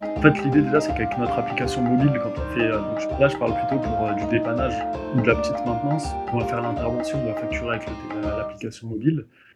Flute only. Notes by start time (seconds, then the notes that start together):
Already playing: D#5
0.16 G5
0.39 G5
0.49 G5
0.53 F5
0.76 D#5
0.89 F5
1.13 G5
1.26 F5
1.50 G5
1.63 F5
2.01 D5
2.38 C5
2.61 D#5
2.76 D#5
3.13 G5
3.49 F5
3.72 D#5
3.85 F5
4.09 F5
4.22 D#5
4.45 D5
4.58 F5
4.94 C5
5.30 D5
5.53 F5
5.67 F5
6.03 G5
6.26 G5
6.40 F5
6.76 D#5
8.24 D#5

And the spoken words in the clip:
En fait, l'idée déjà, c'est qu'avec notre application mobile, quand on fait, donc là, je parle plutôt pour, du dépannage ou de la petite maintenance. On va faire l'intervention, on va facturer avec l'application mobile.